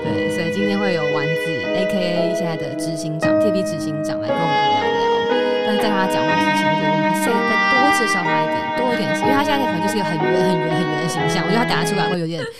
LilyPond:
<<
  \new Staff \with { instrumentName = "Violin" } { \time 3/4 \key gis \minor \tempo 4 = 60 b'2~ b'8 r8 | r4 gis'8 ais'8 gis'8 dis'8~ | dis'4 g'4 dis'4~ | dis'4 dis'8 fis'8 e'8 gis'8 | }
  \new Staff \with { instrumentName = "Grand piano" } { \time 3/4 \key gis \minor r4. <dis' dis''>8 <e' e''>4 | <dis' dis''>4 <cis' cis''>4 <b b'>4 | <dis' dis''>4 <ais ais'>8 <g' g''>8 <ais' ais''>4 | <gis' gis''>4 <fis' fis''>4 <gis' gis''>4 | }
  \new Staff \with { instrumentName = "Grand piano" } { \clef bass \time 3/4 \key gis \minor gis,8 dis8 <dis' gis'>8 gis8 <dis' gis'>8 dis8 | gis,8 dis8 <b dis'>8 gis8 dis'8 dis8 | g,8 g8 dis'8 dis8 <ais dis'>8 g8 | gis,8 gis8 <b dis'>8 dis8 e,8 <gis cis'>8 | }
>>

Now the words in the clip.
对，所以今天会有丸子，A.K.A. 现在的执行长，TFT 执行长来跟我们聊聊。但是在他讲话之前，我觉得我们还是再再多介绍他一点，多一点， 因为他现在可能就是一个很圆、很圆、很圆的形象，我觉得他打出来会有点